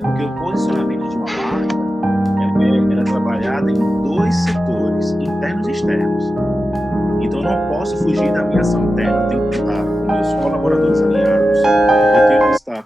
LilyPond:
<<
  \new Staff \with { instrumentName = "Alto flute" } { \time 4/4 \key bes \dorian \tempo 4 = 58 r1 | r1 | r2 bes'8 des''8 c''4 | }
  \new Staff \with { instrumentName = "Grand piano" } { \time 4/4 \key bes \dorian << { \tuplet 3/2 { g''8 bes''8 g'8 bes''8 g'8 bes''8 g''8 bes''8 g'8 bes''8 g'8 bes''8 } | \tuplet 3/2 { aes''8 ees''8 aes'8 aes''8 aes'8 aes''8 ees''8 aes''8 aes'8 aes''8 aes'8 aes''8 } | r1 | } \\ { r1 | r2. \tuplet 3/2 { <c'' f''>4 <c'' ees''>8~ } | <c'' ees''>8 <des'' f''>4 <ees'' g''>4. <f'' aes''>16 <ees'' g''>16 <f'' aes''>16 <aes'' c'''>16 | } >> }
  \new Staff \with { instrumentName = "Grand piano" } { \time 4/4 \key bes \dorian c8 <g bes ees'>4 <g bes ees'>8 g,8 <g bes ees'>4 <g bes ees'>8 | f,8 <f aes ees'>4 <f aes ees'>8 c,8 <f aes ees'>4 <f aes ees'>8 | <bes,, bes,>16 aes16 c''16 aes'16 ees'16 aes'16 ees'16 des'16 ees16 aes16 c''16 aes'16 ees'16 aes'16 ees'16 des'16 | }
>>